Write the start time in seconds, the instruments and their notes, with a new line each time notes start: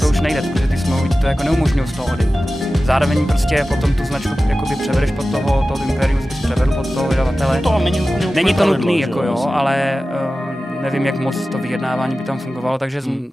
0.01 fingered electric bass F2, tine electric piano F3 G#3 C4 D#4 G4, clean electric guitar F4, kick, closed hi-hat, muted conga, cabasa
0.16 fingered electric bass F2, clean electric guitar F5
0.29 clean electric guitar F5, open hi-hat, muted conga, high conga, cabasa
0.42 tine electric piano F3 G#3 C4 D#4, clean electric guitar F4, closed hi-hat, cabasa
0.56 clean electric guitar G#4, kick, snare, closed hi-hat, cabasa
0.70 fingered electric bass F2, clean electric guitar F4, muted conga
0.84 clean electric guitar F3, open hi-hat, cabasa
0.97 clean electric guitar C5, closed hi-hat, muted conga, low conga, cabasa
1.11 clean electric guitar F5, muted fingered electric bass stroke, kick, closed hi-hat, cabasa
1.25 fingered electric bass C2, clean electric guitar F5
1.38 clean electric guitar F5, open hi-hat, muted conga, cabasa
1.51 fingered electric bass C2, clean electric guitar F4, closed hi-hat, cabasa
1.65 fingered electric bass F1, clean electric guitar G4, kick, snare, closed hi-hat, muted conga, cabasa
1.79 fingered electric bass A#2, clean electric guitar F4
1.93 clean electric guitar F3, open hi-hat, cabasa
2.06 fingered electric bass D#2, clean electric guitar C4, closed hi-hat, muted conga, cabasa
2.19 fingered electric bass F2, tine electric piano F3 G#3 C4 D#4 G4, clean electric guitar F4, kick, closed hi-hat, cabasa
2.34 fingered electric bass F2, clean electric guitar F5, muted conga
2.47 clean electric guitar F5, open hi-hat, cabasa
2.60 tine electric piano F3 G#3 C4 D#4 G#4, clean electric guitar F4, closed hi-hat, cabasa
2.74 clean electric guitar G#4, kick, snare, closed hi-hat, muted conga, cabasa
2.88 fingered electric bass F2, clean electric guitar F4, snare
3.01 clean electric guitar F3, open hi-hat, muted conga, cabasa
3.16 clean electric guitar C5, closed hi-hat, low conga, cabasa
3.29 clean electric guitar F5, kick, closed hi-hat, cabasa
3.43 fingered electric bass C2, clean electric guitar F5, muted conga
3.56 clean electric guitar F5, open hi-hat, cabasa
3.70 fingered electric bass C2, clean electric guitar F4, closed hi-hat, muted conga, cabasa
3.84 fingered electric bass F1, clean electric guitar G4, kick, snare, closed hi-hat, cabasa
3.98 fingered electric bass A#2, clean electric guitar F4
4.11 clean electric guitar G#3, muted fingered electric bass stroke, open hi-hat, muted conga, high conga, cabasa
4.25 fingered electric bass G#2, clean electric guitar D#4, closed hi-hat, cabasa
4.38 fingered electric bass G#2, tine electric piano G#3 A#3 C4 D#4 G5, clean electric guitar G#4, kick, closed hi-hat, muted conga, cabasa
4.52 fingered electric bass G#2, clean electric guitar G#5
4.65 clean electric guitar G#5, open hi-hat, high conga, cabasa
4.79 tine electric piano G#3 A#3 C4 D#4 G#4, clean electric guitar G#4, closed hi-hat, muted conga, cabasa
4.93 clean electric guitar C5, kick, snare, closed hi-hat, cabasa
5.07 fingered electric bass G#2, clean electric guitar G#4, muted conga
5.20 clean electric guitar G#3, open hi-hat, cabasa
5.34 clean electric guitar D#5, closed hi-hat, low conga, cabasa
5.47 clean electric guitar G#5, muted fingered electric bass stroke, kick, closed hi-hat, muted conga, cabasa
5.61 fingered electric bass D#2, clean electric guitar G#5
5.75 clean electric guitar G#5, open hi-hat, muted conga, cabasa
5.89 fingered electric bass D#2, clean electric guitar G#4, closed hi-hat, cabasa
6.02 fingered electric bass G#1, clean electric guitar A#4, kick, snare, closed hi-hat, cabasa
6.16 fingered electric bass C3, clean electric guitar G#4, muted conga
6.29 clean electric guitar D#3, open hi-hat, cabasa
6.43 fingered electric bass D#2, clean electric guitar A#3, closed hi-hat, muted conga, cabasa
6.56 fingered electric bass D#2, tine electric piano F3 A#3 C#4 D#4 G4, clean electric guitar D#4, kick, closed hi-hat, cabasa
6.71 fingered electric bass D#2, clean electric guitar D#5, cabasa
6.84 clean electric guitar D#5, open hi-hat, muted conga, high conga, cabasa
6.97 tine electric piano F3 A#3 C#4 D#4 A#4, clean electric guitar D#4, closed hi-hat, cabasa
7.11 clean electric guitar G4, kick, snare, closed hi-hat, muted conga, cabasa
7.25 fingered electric bass D#2, clean electric guitar D#4, snare, closed hi-hat
7.38 clean electric guitar D#3, open hi-hat, cabasa
7.52 clean electric guitar A#4, closed hi-hat, muted conga, low conga, cabasa
7.65 fingered electric bass D#2, clean electric guitar D#5, closed hi-hat, cabasa
7.80 clean electric guitar D#5, muted conga
7.93 clean electric guitar D#5, open hi-hat, cabasa
8.07 fingered electric bass A#1, clean electric guitar F4, closed hi-hat, cabasa
8.20 clean electric guitar C#4, snare, closed hi-hat, muted conga, cabasa
8.34 clean electric guitar D#4, closed hi-hat, cabasa
8.47 fingered electric bass G2, clean electric guitar D#5, open hi-hat, muted conga, high conga, cabasa
8.62 clean electric guitar D#3, closed hi-hat, cabasa
8.74 tine electric piano F3 G#3 C4 D#4 G4, string section G#3 F4 D#5
9.15 tine electric piano F3 G#3 C4 D#4 G#4
10.92 tine electric piano F3 G#3 C4 D#4 G4
11.33 tine electric piano F3 G#3 C4 D#4 G#4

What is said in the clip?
to už nejde, protože ty smlouvy ti to jako neumožňují z toho odejít. Zároveň prostě potom tu značku jakoby převedeš pod toho, toho Imperium bys převedl pod toho vydavatele. To není nutně Není to nutný, jako jo, ale uh, nevím, jak moc to vyjednávání by tam fungovalo, takže hmm.